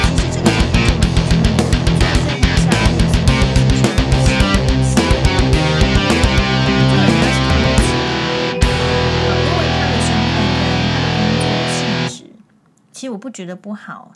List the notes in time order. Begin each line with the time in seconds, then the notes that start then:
0.03 E1 E2, kick
0.18 E1 E2, kick
0.46 A1 A2, snare, crash
0.60 E1 E2, kick
0.74 A#1 A#2, kick
0.88 E1 E2, kick
1.02 E1 E2, kick, crash
1.17 E1 E2, kick
1.31 E1 E2, kick
1.44 E1 E2, kick
1.59 snare, crash
1.73 E1 E2, kick
1.87 E1 E2, kick
2.01 E1 E2, kick, snare
2.15 E1 E2, kick, crash
2.30 muted distorted electric guitar stroke, muted picked electric bass stroke
2.43 F1 F2, kick
2.57 E1 E2, kick
2.71 A1 A2, snare, crash
2.86 E1 E2, kick
3.00 E1 E2, kick
3.14 E1 E2, kick
3.27 C2 C3 G3 C4 G4, kick, crash
3.42 C2 C3, kick
3.56 C2 C3, kick
3.70 C2 C3, kick
3.84 muted distorted electric guitar stroke, muted picked electric bass stroke, snare, crash
3.98 C2 C3, kick
4.12 C2 C3, kick, snare
4.26 C2 C3, kick, snare
4.40 G2 G3, kick, crash
4.54 C2 C3, kick
4.68 C2 C3, kick
4.97 E2 E3, snare, crash
5.11 C2 C3, kick
5.25 F#2 F#3, kick
5.39 C2 C3, kick
5.53 D#2 D#3, kick, crash
5.81 C2 C3, kick
5.95 G2 G3, kick
6.10 E2 E3, snare, crash
6.24 C2 C3, kick
6.38 C2 C3, kick
6.66 C2 C3, high tom
6.80 high tom
6.94 G2 G3
7.07 E2 E3, snare
7.22 C2 C3, snare
7.50 C2 C3, floor tom
7.64 C2 C3, floor tom
7.77 E1 E2 B2 E3 G3 B3 G4 B4, kick, snare
7.81 E3
8.61 E1 E2 B2, kick, crash
8.66 E3